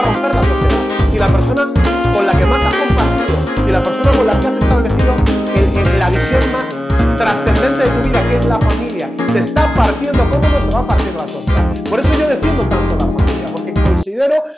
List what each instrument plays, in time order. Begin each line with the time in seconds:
Already playing: synth keys G#3 C4 D#4 G4 C5 G5, tenor saxophone G#4
0.04 analog synth bass A#1, horn section G#3 C4 D#4 G4, closed hi-hat
0.14 synth keys G#3 C4 D#4 G4 C5, tenor saxophone F4, closed hi-hat, tambourine
0.33 analog synth bass G#1, closed hi-hat
0.42 horn section G#3 C4 D#4 G4, tenor saxophone G4, kick, snare, closed hi-hat, tambourine
0.61 analog synth bass G#1, kick, closed hi-hat
0.70 synth keys G#3 C4 D#4 G4 A#4, snare, clap, closed hi-hat, tambourine
0.90 horn section G#3 C4 D#4 G4, closed hi-hat
0.99 analog synth bass G1, kick, open hi-hat, tambourine
1.18 analog synth bass F1, horn section G#3 C4 D#4 G4, closed hi-hat
1.28 analog synth bass A#1, synth keys A#3 C#4 F4 G#4 C#5, kick, closed hi-hat
1.47 closed hi-hat
1.57 closed hi-hat, tambourine
1.75 analog synth bass F2, horn section A#3 C#4 F4 G#4, kick, closed hi-hat
1.85 synth keys A#3 C#4 F4 G#4 C5, tenor saxophone F4, snare, clap, closed hi-hat, tambourine
1.93 synth keys C#5
2.04 analog synth bass A#1, closed hi-hat
2.14 open hi-hat, tambourine
2.33 analog synth bass C#2, horn section A#3 C#4 F4 G#4, kick, closed hi-hat
2.39 synth keys A#3, tenor saxophone A#4, kick, closed hi-hat, tambourine
2.43 synth keys C#4 F4 G#4 C#5, tenor saxophone G#4
2.61 analog synth bass C#2, closed hi-hat
2.71 horn section A#3 C#4 F4 G#4, tenor saxophone G4, snare, closed hi-hat, tambourine
2.90 analog synth bass A#1, kick, closed hi-hat
2.99 analog synth bass A#1, synth keys A#3 C#4 F4 G#4 C#5, tenor saxophone F4, snare, clap, closed hi-hat, tambourine
3.18 horn section A#3 C#4 F4 G#4, closed hi-hat
3.24 tenor saxophone C#4, open hi-hat, tambourine
3.28 analog synth bass D#2, tenor saxophone C4
3.47 horn section A#3 C#4 F4 G#4, closed hi-hat
3.57 analog synth bass G#1, synth keys G#3 C4 D#4 G4 C5, closed hi-hat
3.75 closed hi-hat
3.85 closed hi-hat, tambourine
4.04 analog synth bass G1, horn section G#3 C4 D#4 G4, kick, closed hi-hat
4.13 synth keys G#3 C4 D#4 G4 A#4, snare, clap, closed hi-hat, tambourine
4.33 analog synth bass C2, closed hi-hat
4.42 closed hi-hat, tambourine
4.61 analog synth bass A#1, horn section G#3 C4 D#4 G4, kick, closed hi-hat
4.71 synth keys G#3 B3 D#4 G4 A#4, kick, closed hi-hat, tambourine
4.77 synth keys C4
4.89 analog synth bass G#1, closed hi-hat
4.99 horn section G#3 C4 D#4 G4, kick, snare, closed hi-hat, tambourine
5.18 analog synth bass G#1, kick, closed hi-hat
5.27 synth keys G#3 C4 D#4 G4 D#5, snare, clap, closed hi-hat, tambourine
5.47 horn section G#3 C4 D#4 G4, closed hi-hat
5.56 analog synth bass G1, kick, open hi-hat, tambourine
5.75 analog synth bass F1, horn section G#3 C4 D#4 G4, closed hi-hat
5.85 analog synth bass A#1, synth keys F3 A#3 C#4 G#4, tenor saxophone F3, horn section A#3 C#4 F4 G#4, kick, closed hi-hat, crash
6.04 synth keys F3 A#3 C#4 G#4, closed hi-hat
6.13 tenor saxophone D#3, closed hi-hat
6.32 analog synth bass A#1, horn section A#3 C#4 F4 G#4, kick, closed hi-hat
6.42 snare, clap, closed hi-hat
6.61 closed hi-hat
6.71 tenor saxophone C#3, closed hi-hat
6.90 horn section A#3 C#4 F4 G#4, kick, closed hi-hat
6.99 analog synth bass A#2, synth keys F3 A#3 C4 D#4, kick, closed hi-hat
7.07 synth keys C#4
7.18 closed hi-hat
7.28 analog synth bass A#2, snare, closed hi-hat
7.47 analog synth bass A#2, horn section A#3 C#4 F4 G#4, kick, closed hi-hat
7.56 tenor saxophone C#3, snare, clap, closed hi-hat
7.75 closed hi-hat
7.85 analog synth bass A#1, synth keys F3 A#3 C#4 G#4, horn section A#3 C#4 F4 G#4, closed hi-hat
8.04 analog synth bass F1, closed hi-hat
8.14 analog synth bass A#1, tenor saxophone A#2, synth keys F3 A#3 C#4 G#4, horn section A#3 C#4 F4 G#4, closed hi-hat
8.33 closed hi-hat
8.42 synth keys F3 A#3 C#4 D#4, closed hi-hat
8.61 analog synth bass A#1, horn section A#3 C#4 F4 G#4, kick, closed hi-hat
8.70 snare, clap, closed hi-hat
8.90 closed hi-hat
8.99 closed hi-hat
9.18 synth keys F3 A#3 C#4 G#4, horn section A#3 C#4 F4 G#4, closed hi-hat
9.28 analog synth bass A#2, closed hi-hat
9.47 closed hi-hat
9.57 analog synth bass A#2, horn section A#3 C#4 F4 G#4, kick, snare, closed hi-hat
9.76 analog synth bass A#2, kick, closed hi-hat
9.85 snare, clap, closed hi-hat
10.04 closed hi-hat
10.14 analog synth bass F1, synth keys F3 G#3 D#4 G4, horn section G#3 D#4 F4 G4, kick, closed hi-hat
10.33 analog synth bass C2, closed hi-hat
10.42 analog synth bass F1, horn section G#3 D#4 F4 G4, kick, closed hi-hat
10.61 synth keys F3 G#3 D#4 G4, closed hi-hat
10.71 closed hi-hat
10.90 analog synth bass F1, horn section G#3 D#4 F4 G4, kick, closed hi-hat
10.99 snare, clap, closed hi-hat
11.19 closed hi-hat
11.28 open hi-hat
11.47 horn section G#3 D#4 F4 G4, kick, closed hi-hat
11.57 analog synth bass F2, synth keys F3 G#3 D#4 F4, kick, closed hi-hat
11.76 closed hi-hat
11.85 analog synth bass F2, snare, closed hi-hat
12.04 analog synth bass F2, horn section G#3 D#4 F4 G4, kick, closed hi-hat
12.13 snare, clap, closed hi-hat
12.33 closed hi-hat
12.42 analog synth bass F1, synth keys F3 G#3 D#4 G#4, horn section G#3 D#4 F4 G4, open hi-hat
12.61 analog synth bass C2, closed hi-hat
12.71 analog synth bass F1, synth keys F3 G#3 D#4 G4, horn section G#3 D#4 F4 G4, closed hi-hat
12.90 closed hi-hat
12.99 synth keys F3 G#3 D#4 F4, closed hi-hat
13.18 analog synth bass F1, horn section G#3 D#4 F4 G4, kick, closed hi-hat
13.28 snare, clap, closed hi-hat
13.47 closed hi-hat
13.57 closed hi-hat
13.75 synth keys F3 G#3 D#4 G4, horn section G#3 D#4 F4 G4, kick, closed hi-hat
13.85 analog synth bass F2, kick, closed hi-hat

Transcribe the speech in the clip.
a romper la sociedad? Si la persona con la que más has compartido, si la persona con la que has establecido la visión más trascendente de tu vida, que es la familia, se está partiendo, ¿cómo no se va a partir la sociedad? Por eso yo defiendo tanto la familia, porque considero